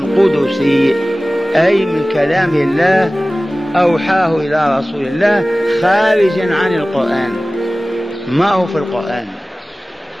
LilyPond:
<<
  \new Staff \with { instrumentName = "Flute" } { \time 12/8 \key bes \major \tempo 4. = 104 bes'4 c''8 bes'4. bes'4 f'8 a'4 g'8 | f'4 g'8 a'8 g'8 f'8 d'2~ d'8 r8 | r4. bes'4. d''4 c''8 bes'8 a'8 g'8 | f'4. bes'4. r2. | }
  \new Staff \with { instrumentName = "Kalimba" } { \time 12/8 \key bes \major <d' d''>8 r1 r4. | r1. | r1. | r1. | }
  \new Staff \with { instrumentName = "Kalimba" } { \time 12/8 \key bes \major << { r4 c''4. r8 d''4. bes4 f''8~ | f''8 r8 ees'4. r8 f'4. d'4. | r4 c''4. r8 bes'4. g'4 d''8~ | d''8 r8 c''4. r8 bes'4. g'4 d''8 | } \\ { bes4 r8 f'4 f'4 r8 f'4 bes'4 | d4 r8 a4 a4 r8 a4 d'4 | bes4 r8 f'4 f'8 r4 g4 g'4 | bes4 r8 f'4 f'8 r4 g4 g'4 | } >> }
>>